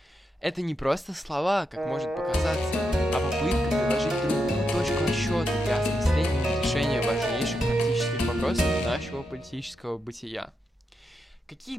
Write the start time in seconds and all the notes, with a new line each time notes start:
1.76 D#3
2.16 F3
2.33 D#2 D#4, high bongo, high conga, long guiro, maracas
2.53 F#3 F#4, high conga, maracas
2.72 G#3, high bongo, high conga, short guiro, claves, maracas
2.92 D#2 F#3 A#4, high conga, short guiro, maracas
3.12 high bongo, high conga, long guiro, maracas
3.31 A#3 D#5, high conga, claves, maracas
3.51 C#2, high bongo, low bongo, high conga, short guiro, maracas
3.71 G#3 C#5, high conga, short guiro, maracas
3.90 high bongo, high conga, long guiro, claves, maracas
4.10 F3 F4, high bongo, high conga, maracas
4.29 C#3, high bongo, high conga, short guiro, maracas
4.48 G#1 C#3 C#5, high bongo, high conga, short guiro, claves, maracas
4.68 high bongo, high conga, long guiro, maracas
4.87 F#1 F4, high conga, maracas
5.07 G#1 G#4, high bongo, low bongo, high conga, short guiro, claves, maracas
5.27 high bongo, high conga, short guiro, maracas
5.46 A#3 D#4, high bongo, high conga, long guiro, maracas
5.65 G#3 G#4, high conga, maracas
5.85 high bongo, high conga, short guiro, claves, maracas
6.04 D#2 F3 B4, short guiro, maracas
6.24 F#3, high bongo, long guiro, maracas
6.44 F#3 D#5, high conga, claves, maracas
6.63 A#1, high bongo, low bongo, high conga, short guiro, maracas
6.82 G#3 A#4, short guiro, maracas
7.02 A#3, high bongo, high conga, long guiro, claves, maracas
7.22 D4, high bongo, high conga, maracas
7.41 high bongo, high conga, short guiro, maracas
7.61 A#2 A#4, high bongo, high conga, short guiro, claves, maracas
7.80 high bongo, high conga, long guiro, maracas
8.00 D4, high conga, maracas
8.19 D#2 F4, high bongo, low bongo, high conga, short guiro, claves, maracas
8.39 high bongo, high conga, short guiro, maracas
8.58 D#2 F#3 D#4 A#4 D#5, low bongo, low conga, long guiro, claves, maracas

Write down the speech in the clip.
Это не просто слова, как может показаться, а попытка предложить другую точку отсчета для осмысления и решения важнейших практических вопросов нашего политического бытия. Какие